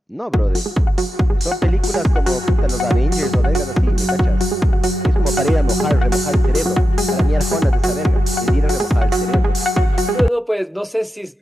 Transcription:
0.34 F#3 F#4, kick
0.55 F#4, open hi-hat
0.66 G#4
0.76 kick
0.87 F#5
0.98 F#4, open hi-hat
1.19 F#4, kick
1.30 G#4
1.41 open hi-hat
1.51 F#5
1.62 F#4, kick
1.84 F#4, open hi-hat
1.94 G#4, open hi-hat
2.05 kick
2.16 F#5
2.26 F#4, open hi-hat
2.48 F#4, kick
2.58 G#4
2.69 open hi-hat
2.80 F#5
2.91 F#4, kick
3.12 F#4, open hi-hat
3.23 G#4
3.34 kick
3.44 F#5
3.55 F#4, open hi-hat
3.76 F#4, kick
3.87 G#4
3.98 open hi-hat
4.09 F#5
4.19 F#4, kick
4.41 F#4, open hi-hat
4.52 G#4
4.62 kick
4.73 F#5
4.84 F#4, open hi-hat
5.05 F#4, kick
5.16 G#4
5.26 open hi-hat
5.37 F#5, open hi-hat
5.48 F#4, kick
5.69 F#4, open hi-hat
5.80 G#4
5.91 kick
6.01 F#5
6.12 F#4, open hi-hat
6.34 F#4, kick
6.44 G#4
6.55 F#4, open hi-hat
6.66 F#4
6.76 F#4, kick
6.98 G#4, open hi-hat
7.08 G#4
7.19 F#4, kick
7.41 F#4, open hi-hat
7.51 G#4
7.62 kick
7.73 F#5
7.84 F#4, open hi-hat
8.05 F#4, kick
8.16 G#4
8.26 open hi-hat
8.37 F#5
8.48 F#4, kick
8.69 F#4, open hi-hat
8.80 G#4, open hi-hat
8.91 kick
9.01 F#5
9.12 F#4, open hi-hat
9.34 F#4, kick
9.44 G#4
9.55 open hi-hat
9.66 F#5
9.76 F#4, kick
9.98 F#4, open hi-hat
10.09 G#4
10.19 kick

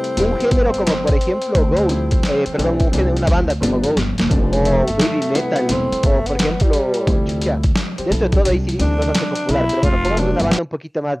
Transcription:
Already playing: C3 G3 A3 C4 E4 B4
0.04 closed hi-hat
0.16 E1 C3 G3 A3 C4 E4, snare, closed hi-hat
0.39 muted upright bass stroke, closed hi-hat
0.51 G1, kick, closed hi-hat
0.74 closed hi-hat
0.87 snare, closed hi-hat
1.07 kick, closed hi-hat
1.21 closed hi-hat
1.42 closed hi-hat
1.55 D2, kick, closed hi-hat
1.77 closed hi-hat
1.88 F3 G3 A3 C4 E4, closed hi-hat
2.11 kick, closed hi-hat
2.23 snare, closed hi-hat
2.46 muted upright bass stroke, closed hi-hat
2.57 B1 E3 G3 A3 C4 D4, closed hi-hat
2.80 kick, closed hi-hat
2.92 C2 E3 G3 A3 C4 D4, closed hi-hat
3.17 closed hi-hat
3.27 D2, kick, snare, closed hi-hat
3.50 closed hi-hat
3.61 G1 F3 G3 A3 B3 D4, closed hi-hat
3.84 closed hi-hat
3.96 G1, snare, closed hi-hat
4.18 F#1, snare, closed hi-hat
4.29 F1 F3 G3 A3 C4 D4, kick, closed hi-hat
4.53 closed hi-hat
4.65 A3, closed hi-hat
4.88 G1, closed hi-hat
5.00 snare, closed hi-hat
5.22 closed hi-hat
5.34 C3 G3 A3 B3 E4 B4, closed hi-hat
5.56 closed hi-hat
5.68 E1 C3 G3 A3 C4 E4, snare, closed hi-hat
5.92 muted upright bass stroke, closed hi-hat
6.03 G1 A3, kick, closed hi-hat
6.26 B3, closed hi-hat
6.39 snare, closed hi-hat
6.60 G3, kick, closed hi-hat
6.73 closed hi-hat
6.94 closed hi-hat
7.06 D2 C3 F3 G3 A3 E4, kick, closed hi-hat
7.29 closed hi-hat
7.42 closed hi-hat
7.63 kick, closed hi-hat
7.76 snare, closed hi-hat
7.98 G4 C5, muted upright bass stroke, closed hi-hat
8.11 B1 E4 A4, closed hi-hat
8.32 D4 G4, kick, closed hi-hat
8.45 C2, closed hi-hat
8.69 closed hi-hat
8.79 D2 C3 E3 G3 A3 D4, closed hi-hat
9.02 closed hi-hat
9.15 snare, closed hi-hat
9.35 closed hi-hat
9.49 B1 E4, closed hi-hat
9.69 closed hi-hat
9.83 F1 F4, kick, closed hi-hat
10.05 closed hi-hat
10.16 C3 F3 G3 A3 D4, closed hi-hat
10.40 G1 B3, closed hi-hat
10.51 snare, closed hi-hat

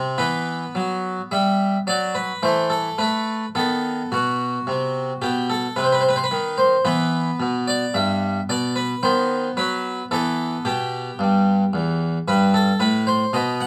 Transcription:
Already playing: C3
0.18 E3 B3 B4
0.75 F#3
1.31 G3 E5
1.87 F#3 D5
2.15 B4
2.43 E3 A3 C5
2.70 A4
2.98 A3 B4
3.55 D#3 B3 A4
4.12 B2 F#4
4.67 C3
5.22 B2 G4
5.50 A4
5.76 C3 B4
5.84 C5
5.92 B4
6.01 C5
6.09 B4
6.16 C5
6.24 B4
6.31 D#3
6.58 C5
6.85 E3 B3 B4
7.40 B2
7.67 D5
7.94 G2 E5
8.49 B2 D5
8.76 B4
9.03 D#3 B3 C5
9.57 F#3 B4
10.11 E3 B3 A4
10.65 B2 G4
11.19 G2
11.73 E2
12.28 G2 B4
12.54 A4
12.80 A2 B4
13.07 C5
13.33 B2 B3 D#5
13.61 F#5

